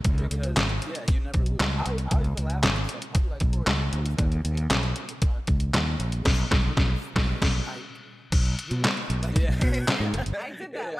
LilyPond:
<<
  \new Staff \with { instrumentName = "Fretless electric bass" } { \clef bass \time 4/4 \key b \mixolydian \tempo 4 = 116 cis,8 cis,8 gis,,8 r4 b,,8 cis,8 bis,,8 | cis,8 cis,8 gis,,8 r4 b,,8 cis,8 d,8 | dis,8 dis,8 b,,8 r4 cis,8 dis,8 ais,,8 | b,,8 b,,8 b,,8 r16 b,,8 b,,8 r4 r16 |
b,,8 r16 b,16 r8 b,,8 r16 b,,16 b,8 r16 gis,16 fis,,16 g,,16 | }
  \new DrumStaff \with { instrumentName = "Drums" } \drummode { \time 4/4 <hh bd>16 hh16 hh16 hh16 <hc hh sn>16 hh16 hh16 hh16 <hh bd>8 <hh bd>16 hh16 <hc hh sn>8 hh16 hh16 | <hh bd>16 hh16 hh16 hh16 <hc hh sn>16 hh16 hh16 hh16 <hh bd>8 <hh bd>16 hh16 <hc hh sn>8 hh16 hh16 | <hh bd>16 hh16 hh16 hh16 <hc hh sn>16 hh16 hh16 hh16 <hh bd>8 <hh bd>16 hh16 <hc hh sn>8 hh16 hh16 | <cymc bd sn>8 <bd sn>8 <bd sn>8. <bd sn>16 r16 <cymc bd sn>8. r4 |
<cymc hh bd>16 hh16 hh16 hh16 <hc hh sn>16 hh16 hh16 hh16 <hh bd>8 <hh bd>16 hh16 <hc hh sn>8 hh16 hh16 | }
>>